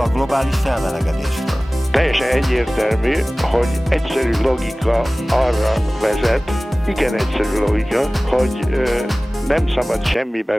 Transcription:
Already playing: C3 E3 G3 A#3 E4 G4 A#4
0.05 C2 C3 G3 C4 E4 C5 E5, kick, closed hi-hat, shaker
0.17 E5, shaker
0.29 G3 G4 C5, cross-stick, open hi-hat
0.41 C2 C3 G3 C4 E4 C5 A#5, closed hi-hat, shaker
0.53 E5, kick, clap, closed hi-hat, shaker
0.65 C5, cross-stick, shaker
0.77 G1 C3 G3 C4 E4 C5 E5, open hi-hat
0.89 closed hi-hat, shaker
1.01 E4, kick, closed hi-hat, shaker
1.13 C3 G3 C4 E4 C5 E5, shaker
1.24 C2 C5, clap, open hi-hat
1.36 C3 G3 C4 E4 C5 E5, closed hi-hat, shaker
1.48 E5, kick, clap, closed hi-hat, shaker
1.60 C2 E5, shaker
1.72 C3 G3 C4 E4 C5 G5, open hi-hat
1.84 closed hi-hat, shaker
1.96 C2 C3 G3 C4 E4 G4 C5 E5, kick, closed hi-hat, shaker
2.08 C5, shaker
2.20 E5, open hi-hat
2.32 C2 C3 G3 C4 E4 C5 A#5, closed hi-hat, shaker
2.43 E4, kick, clap, closed hi-hat, shaker
2.55 E5, cross-stick, shaker
2.67 G1 C3 G3 C4 E4 G4 C5 E5, cross-stick, open hi-hat
2.79 E4, closed hi-hat, shaker
2.91 E5, kick, closed hi-hat, shaker
3.03 C3 G3 C4 E4 C5 E5, shaker
3.15 C2 C5, open hi-hat
3.27 C3 G3 C4 E4 C5 E5, closed hi-hat, shaker
3.38 E3 E4 E5, kick, clap, closed hi-hat, shaker
3.51 C2 C5, shaker
3.62 C3 G3 C4 E4 C5 E5 G5, open hi-hat
3.75 closed hi-hat, shaker
3.86 C2 C3 G3 C4 E4 C5 E5, kick, closed hi-hat, shaker
3.98 E5, closed hi-hat, shaker
4.10 E3 E4 C5, cross-stick, open hi-hat
4.22 C2 C3 G3 C4 E4 C5 A#5, closed hi-hat, shaker
4.34 E5, kick, clap, closed hi-hat, shaker
4.46 E5, cross-stick, closed hi-hat, shaker
4.58 G1 C3 G3 C4 E4 C5 E5, open hi-hat
4.70 closed hi-hat, shaker
4.82 E5, kick, closed hi-hat, reverse cymbal, shaker
4.93 C3 G3 C4 E4 C5 E5, closed hi-hat, shaker
5.05 C2 E5, clap, open hi-hat
5.17 C3 G3 C4 E4 C5 E5, closed hi-hat, shaker
5.29 E4, kick, clap, closed hi-hat, shaker
5.41 C2 E5, closed hi-hat, shaker
5.53 G3 C4 E4 C5 G5, open hi-hat
5.65 E4, closed hi-hat, shaker
5.77 F1 C3 F3 G#3 D#4 F4 G#4 C5 D#5, kick, closed hi-hat, crash, shaker
5.89 C5, shaker
6.01 G#4, open hi-hat
6.13 F1 G#3 D#4 F4 C5 G5, closed hi-hat, shaker
6.24 C5, kick, clap, closed hi-hat, shaker
6.36 C5, cross-stick, shaker
6.48 C2 G#3 D#4 F4 G#4 C5 D#5, cross-stick, open hi-hat
6.60 closed hi-hat, shaker
6.72 C5, kick, closed hi-hat, shaker
6.84 G#3 D#4 F4 G#4 C5 D#5, shaker
6.96 F1 C5, open hi-hat
7.08 G#3 D#4 F4 C5 D#5, closed hi-hat, shaker
7.20 C4 D#4 C5, kick, clap, closed hi-hat, shaker
7.32 F1 C5, shaker
7.43 G#3 D#4 F4 G#4 C5 F5, open hi-hat
7.56 D#4, closed hi-hat, shaker
7.67 F1 G#3 D#4 F4 C5 D#5, kick, closed hi-hat, shaker
7.79 C5, shaker
7.91 G#3 G#4, cross-stick, open hi-hat
8.03 F1 G#3 D#4 F4 C5 G5, closed hi-hat, shaker
8.15 C5, kick, clap, closed hi-hat, shaker
8.27 G#4, cross-stick, shaker
8.39 C2 G#3 D#4 F4 C5 D#5, open hi-hat
8.51 closed hi-hat, shaker
8.62 D#4, kick, closed hi-hat, shaker
8.74 G#3 D#4 F4 C5 D#5, shaker
8.86 F1 G#4, clap, open hi-hat
8.98 G#3 D#4 F4 C5 D#5, closed hi-hat, shaker
9.10 C5, kick, clap, closed hi-hat, shaker
9.22 F1 C5, shaker
9.34 G#3 D#4 F4 G#4 C5 F5, open hi-hat
9.46 closed hi-hat, shaker
9.58 F1 F3 G#3 D#4 F4 G4 C5 D#5, kick, closed hi-hat, shaker
9.70 G#4, shaker
9.82 C5, open hi-hat
9.94 F1 G#3 D#4 F4 C5 G5, closed hi-hat, shaker
10.05 D#4, kick, clap, closed hi-hat, shaker

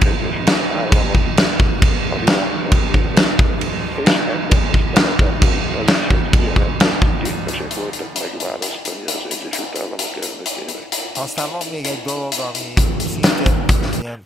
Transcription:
0.01 kick, crash
0.47 snare, crash
0.92 kick, crash
1.15 kick
1.37 snare, crash
1.60 kick
1.82 kick, crash
2.27 snare, crash
2.72 kick, crash
2.94 kick
3.16 snare, crash
3.39 kick
3.61 crash
4.06 snare, crash
4.51 kick, crash
4.74 kick
4.96 snare, crash
5.19 kick
5.42 kick, crash
5.88 snare, crash
6.10 kick
6.33 kick, crash
6.56 kick
6.80 snare, crash
7.02 kick
7.25 closed hi-hat
7.48 closed hi-hat
7.71 closed hi-hat
7.93 closed hi-hat
8.16 closed hi-hat
8.40 closed hi-hat
8.62 closed hi-hat
8.85 closed hi-hat
9.08 closed hi-hat
9.31 closed hi-hat
9.53 closed hi-hat
9.76 closed hi-hat
9.99 closed hi-hat
10.23 closed hi-hat
10.46 closed hi-hat
10.68 closed hi-hat
10.92 closed hi-hat
11.15 closed hi-hat
11.38 closed hi-hat
11.61 closed hi-hat
11.85 closed hi-hat
12.08 closed hi-hat
12.32 closed hi-hat
12.55 closed hi-hat
12.77 kick, closed hi-hat
13.00 closed hi-hat
13.23 snare, closed hi-hat
13.46 kick, closed hi-hat
13.69 kick, closed hi-hat
13.82 snare
13.93 closed hi-hat

